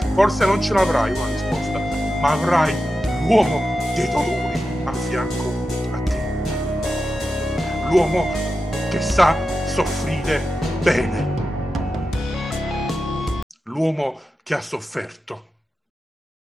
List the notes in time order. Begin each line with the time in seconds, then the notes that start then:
0.02 G#1 G#2 D#3 G#3 C4 D#4 G#4, kick, open hi-hat
0.40 G#3 C4 D#4 G#4, snare, open hi-hat
0.58 G#3 C4 D#4 G#4
0.78 G#1 G#2 D#3 G#3 C4 D#4 G#4 D#5, open hi-hat
0.96 G#3 C4 D#4 G#4
1.15 G#1 G#3 C4 D#4 G#4, open hi-hat
1.33 G#3 C4 D#4 G#4
1.52 G#1, snare, open hi-hat
1.56 F5
1.90 G#1 G#3 C4 D#4 G#4, open hi-hat
1.94 F5
2.09 G#3 C4 D#4 G#4
2.28 D#2 G#2 D#3 G#3 C4 D#4 G#4, open hi-hat
2.34 D#5
2.65 A#1 G#3 C4 D#4, open hi-hat
2.69 G#4
2.85 G#3 C4 D#4 G#4
3.04 B1 B2 F#3 B3 D#4 F#4 B4, kick, open hi-hat
3.08 F#5
3.41 B1 B3 D#4 F#4 B4, open hi-hat
3.47 F5
3.60 B3 D#4 F#4 B4
3.78 B1 B2 F#3 B3 D#4 F#4 B4, open hi-hat
3.98 B3 D#4 F#4 B4
4.16 B1 B3 D#4 F#4 B4, open hi-hat
4.37 B3 D#4 F#4 B4
4.54 B1, snare, open hi-hat
4.92 B1 B3 D#4 F#4, open hi-hat
4.96 B4
5.12 B3 D#4 F#4 B4
5.30 B1 B2 F#3 B3, open hi-hat
5.34 D#4 F#4 B4
5.68 B1 B3 D#4 F#4 B4, open hi-hat
5.88 B3 D#4 F#4 B4
6.07 C#1 C#2 G#2 C#3 G#3 D#4, kick, open hi-hat
6.45 G#2 C#3 G#3, snare, open hi-hat
6.49 D#4
6.64 C#3 G#3 D#4
6.83 C#1 C#2 G#2 C#3 G#3 D#4 C#5, open hi-hat
7.01 C#3 G#3 D#4
7.20 C#1 G#2 C#3 G#3 D#4, open hi-hat
7.38 C#3 G#3 D#4
7.58 C#1 F5, snare, open hi-hat
7.95 C#1 G#2 C#3 G#3 D#4, open hi-hat
8.14 C#3 G#3 D#4
8.33 G#1 C#2 G#2 C#3 G#3 D#4 D#5, open hi-hat
8.72 A#1 G#2 C#3 G#3 D#4 C#5, open hi-hat
8.92 C#3 G#3 D#4
9.10 F#1 F#2 C#3 F#3 A#3 C#4 F#4, kick, open hi-hat
9.47 F#1 F#3 A#3 C#4 F#4, open hi-hat
9.68 F#3 A#3 C#4 F#4
9.86 F#1 F#2 C#3 F#3 A#3 C#4 F#4, open hi-hat
10.05 F#3 A#3 C#4 F#4
10.23 F#1 F#3 A#3 C#4 F#4, open hi-hat
10.42 F#3 A#3 C#4 F#4
10.62 F#1, snare
10.82 snare
10.99 F#1 F#3 A#3 C#4 F#4
11.18 F#3 A#3 C#4 F#4, high tom
11.37 F#1 F#2 C#3 F#3 A#3 C#4 F#4, mid tom
11.75 F#1 F#3 A#3 C#4, floor tom
11.79 F#4
11.94 F#3 A#3 C#4 F#4, floor tom
12.13 C#1 C#2 G#2 C#3 B4, kick, crash
12.34 C#5
12.51 C#1 C#2 G#2 C#3 F4 E5, closed hi-hat
12.71 G#5
12.89 C#1 C#2 G#2 C#3 C#6, snare, closed hi-hat
13.26 C#1 C#2 G#2 C#3 F4 C#6, kick, closed hi-hat